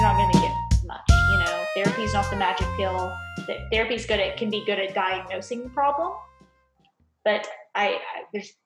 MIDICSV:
0, 0, Header, 1, 4, 480
1, 0, Start_track
1, 0, Tempo, 759301
1, 694, Time_signature, 4, 2, 24, 8
1, 5441, End_track
2, 0, Start_track
2, 0, Title_t, "Harmonica"
2, 0, Program_c, 0, 22
2, 0, Note_on_c, 0, 82, 92
2, 441, Note_off_c, 0, 82, 0
2, 702, Note_on_c, 0, 77, 114
2, 939, Note_on_c, 0, 75, 98
2, 948, Note_off_c, 0, 77, 0
2, 1165, Note_off_c, 0, 75, 0
2, 1169, Note_on_c, 0, 72, 86
2, 1504, Note_off_c, 0, 72, 0
2, 1504, Note_on_c, 0, 70, 86
2, 1626, Note_off_c, 0, 70, 0
2, 1655, Note_on_c, 0, 72, 84
2, 1890, Note_on_c, 0, 77, 97
2, 1900, Note_off_c, 0, 72, 0
2, 2372, Note_off_c, 0, 77, 0
2, 2621, Note_on_c, 0, 70, 94
2, 2841, Note_off_c, 0, 70, 0
2, 2859, Note_on_c, 0, 72, 91
2, 3114, Note_on_c, 0, 75, 91
2, 3123, Note_off_c, 0, 72, 0
2, 3347, Note_on_c, 0, 70, 84
2, 3357, Note_off_c, 0, 75, 0
2, 3591, Note_on_c, 0, 72, 94
2, 3601, Note_off_c, 0, 70, 0
2, 4303, Note_off_c, 0, 72, 0
2, 5441, End_track
3, 0, Start_track
3, 0, Title_t, "Fingered electric bass"
3, 0, Program_c, 1, 33
3, 0, Note_on_c, 1, 34, 88
3, 469, Note_off_c, 1, 34, 0
3, 690, Note_on_c, 1, 29, 104
3, 876, Note_off_c, 1, 29, 0
3, 1303, Note_on_c, 1, 29, 78
3, 1487, Note_off_c, 1, 29, 0
3, 1649, Note_on_c, 1, 41, 88
3, 2118, Note_off_c, 1, 41, 0
3, 2264, Note_on_c, 1, 36, 77
3, 2349, Note_off_c, 1, 36, 0
3, 2508, Note_on_c, 1, 34, 88
3, 2591, Note_off_c, 1, 34, 0
3, 2607, Note_on_c, 1, 36, 101
3, 2709, Note_off_c, 1, 36, 0
3, 2747, Note_on_c, 1, 48, 76
3, 2930, Note_off_c, 1, 48, 0
3, 3230, Note_on_c, 1, 34, 75
3, 3313, Note_off_c, 1, 34, 0
3, 3344, Note_on_c, 1, 43, 82
3, 3439, Note_off_c, 1, 43, 0
3, 3571, Note_on_c, 1, 36, 80
3, 4310, Note_off_c, 1, 36, 0
3, 5441, End_track
4, 0, Start_track
4, 0, Title_t, "Drums"
4, 209, Note_on_c, 9, 42, 89
4, 216, Note_on_c, 9, 38, 106
4, 272, Note_off_c, 9, 42, 0
4, 279, Note_off_c, 9, 38, 0
4, 449, Note_on_c, 9, 42, 62
4, 451, Note_on_c, 9, 36, 77
4, 513, Note_off_c, 9, 42, 0
4, 515, Note_off_c, 9, 36, 0
4, 687, Note_on_c, 9, 42, 88
4, 690, Note_on_c, 9, 36, 110
4, 750, Note_off_c, 9, 42, 0
4, 753, Note_off_c, 9, 36, 0
4, 925, Note_on_c, 9, 42, 64
4, 988, Note_off_c, 9, 42, 0
4, 1167, Note_on_c, 9, 42, 83
4, 1174, Note_on_c, 9, 38, 111
4, 1230, Note_off_c, 9, 42, 0
4, 1237, Note_off_c, 9, 38, 0
4, 1408, Note_on_c, 9, 42, 66
4, 1472, Note_off_c, 9, 42, 0
4, 1648, Note_on_c, 9, 42, 81
4, 1650, Note_on_c, 9, 36, 82
4, 1711, Note_off_c, 9, 42, 0
4, 1713, Note_off_c, 9, 36, 0
4, 1886, Note_on_c, 9, 42, 51
4, 1950, Note_off_c, 9, 42, 0
4, 2127, Note_on_c, 9, 42, 77
4, 2134, Note_on_c, 9, 38, 99
4, 2191, Note_off_c, 9, 42, 0
4, 2198, Note_off_c, 9, 38, 0
4, 2365, Note_on_c, 9, 42, 60
4, 2369, Note_on_c, 9, 36, 78
4, 2429, Note_off_c, 9, 42, 0
4, 2433, Note_off_c, 9, 36, 0
4, 2603, Note_on_c, 9, 42, 78
4, 2609, Note_on_c, 9, 36, 105
4, 2666, Note_off_c, 9, 42, 0
4, 2672, Note_off_c, 9, 36, 0
4, 2849, Note_on_c, 9, 42, 57
4, 2912, Note_off_c, 9, 42, 0
4, 3088, Note_on_c, 9, 42, 74
4, 3095, Note_on_c, 9, 38, 93
4, 3152, Note_off_c, 9, 42, 0
4, 3159, Note_off_c, 9, 38, 0
4, 3329, Note_on_c, 9, 42, 62
4, 3392, Note_off_c, 9, 42, 0
4, 3569, Note_on_c, 9, 42, 75
4, 3571, Note_on_c, 9, 36, 84
4, 3632, Note_off_c, 9, 42, 0
4, 3634, Note_off_c, 9, 36, 0
4, 3810, Note_on_c, 9, 42, 55
4, 3873, Note_off_c, 9, 42, 0
4, 4045, Note_on_c, 9, 42, 83
4, 4052, Note_on_c, 9, 38, 107
4, 4108, Note_off_c, 9, 42, 0
4, 4115, Note_off_c, 9, 38, 0
4, 4294, Note_on_c, 9, 38, 58
4, 4358, Note_off_c, 9, 38, 0
4, 4424, Note_on_c, 9, 43, 68
4, 4487, Note_off_c, 9, 43, 0
4, 5441, End_track
0, 0, End_of_file